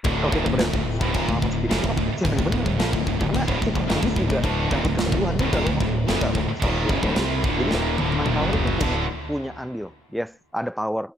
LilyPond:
<<
  \new Staff \with { instrumentName = "Distorted electric guitar" } { \clef bass \time 4/4 \tempo 4 = 110 <d, a, d>8 <ees, bes,>16 <d, a,>16 <d, a,>16 <d, a,>8 <d, a,>16 <ees, bes,>16 <d, a,>16 <d, a,>8 <fis, cis>16 <d, a,>16 <d, a,>16 r16 | <d, a,>16 <d, a,>16 <d, a,>16 <d, a,>16 <bes, f>16 <d, a,>16 <d, a,>16 <d, a,>16 <d, a,>16 <d, a,>16 <d, a,>16 <d, a,>16 <fis, cis>16 <d, a,>16 <d, a,>16 <d, a,>16 | <d, a, d>8 <ees, bes,>16 <d, a,>16 <d, a,>16 <d, a,>8 <d, a,>16 <ees, bes,>16 <d, a,>16 <d, a,>8 <fis, cis>16 <d, a,>16 <d, a,>16 r16 | <ees, bes, ees>8 <fis, cis>16 <d, a,>16 <c g c'>8 <d, a, d>8 <ees, bes, ees>8 <d, a, d>8 <ees, bes,>16 <fis, cis fis>8. |
<d, a, d>8 r2. r8 | }
  \new Staff \with { instrumentName = "Distorted electric guitar" } { \clef bass \time 4/4 <d, a, d>8 <ees, bes,>16 <d, a,>16 <d, a,>16 <d, a,>8 <d, a,>16 <ees, bes,>16 <d, a,>16 <d, a,>8 <fis, cis>16 <d, a,>16 <d, a,>16 r16 | <d, a,>16 <d, a,>16 <d, a,>16 <d, a,>16 <bes, f>16 <d, a,>16 <d, a,>16 <d, a,>16 <d, a,>16 <d, a,>16 <d, a,>16 <d, a,>16 <fis, cis>16 <d, a,>16 <d, a,>16 <d, a,>16 | <d, a, d>8 <ees, bes,>16 <d, a,>16 <d, a,>16 <d, a,>8 <d, a,>16 <ees, bes,>16 <d, a,>16 <d, a,>8 <fis, cis>16 <d, a,>16 <d, a,>16 r16 | <ees, bes, ees>8 <fis, cis>16 <d, a,>16 <c g c'>8 <d, a, d>8 <ees, bes, ees>8 <d, a, d>8 <ees, bes,>16 <fis, cis fis>8. |
<d, a, d>8 r2. r8 | }
  \new Staff \with { instrumentName = "Overdriven electric guitar" } { \clef bass \time 4/4 <d, a, d>8 <ees, bes,>16 <d, a,>16 <d, a,>16 <d, a,>8 <d, a,>16 <ees, bes,>16 <d, a,>16 <d, a,>8 <fis, cis>16 <d, a,>16 <d, a,>16 r16 | <d, a,>16 <d, a,>16 <d, a,>16 <d, a,>16 <bes, f>16 <d, a,>16 <d, a,>16 <d, a,>16 <d, a,>16 <d, a,>16 <d, a,>16 <d, a,>16 <fis, cis>16 <d, a,>16 <d, a,>16 <d, a,>16 | <d, a, d>8 <ees, bes,>16 <d, a,>16 <d, a,>16 <d, a,>8 <d, a,>16 <ees, bes,>16 <d, a,>16 <d, a,>8 <fis, cis>16 <d, a,>16 <d, a,>16 r16 | <ees, bes, ees>8 <fis, cis>16 <d, a,>16 <c g c'>8 <d, a, d>8 <ees, bes, ees>8 <d, a, d>8 <ees, bes,>16 <fis, cis fis>8. |
<d, a, d a fis'>8 r2. r8 | }
  \new Staff \with { instrumentName = "Fingered electric bass" } { \clef bass \time 4/4 d,,8 ees,,16 d,,16 d,,16 d,,8 d,,16 ees,,16 d,,16 d,,8 fis,,16 d,,16 d,,16 r16 | d,,16 d,,16 d,,16 d,,16 bes,,16 d,,16 d,,16 d,,16 d,,16 d,,16 d,,16 d,,16 fis,,16 d,,16 d,,16 d,,16 | d,,8 ees,,16 d,,16 d,,16 d,,8 d,,16 ees,,16 d,,16 d,,8 fis,,16 d,,16 d,,16 r16 | ees,,8 fis,,16 d,,16 c,8 d,,8 ees,,8 d,,8 ees,,16 fis,,8. |
d,,8 r2. r8 | }
  \new DrumStaff \with { instrumentName = "Drums" } \drummode { \time 4/4 <cymc bd>8 bd16 bd16 <cymc sn>16 bd8 bd16 <cymc bd>16 bd16 bd8 <cymc sn>16 bd16 bd8 | <cymc bd>16 bd16 bd16 bd16 <cymc sn>16 bd16 bd16 bd16 <cymc bd>16 bd16 bd16 bd16 <cymc sn>16 bd16 bd16 bd16 | <cymc bd>8 bd16 bd16 <cymc sn>16 bd8 bd16 <cymc bd>16 bd16 bd8 <cymc sn>16 bd16 bd8 | <cymc bd>8 bd16 bd16 <cymc sn>8 bd8 sn8 tommh16 tommh16 toml8 tomfh16 tomfh16 |
<cymc bd>4 r4 r4 r4 | }
>>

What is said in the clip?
kalau kita berdasarkan pengalaman spiritual, siapa yang benar nih? Karena psikologis juga dapat kesembuhan juga loh. Maksudnya ini nggak ngomongin soal spiritual. Jadi, mind power itu punya punya andil. Yes, ada power,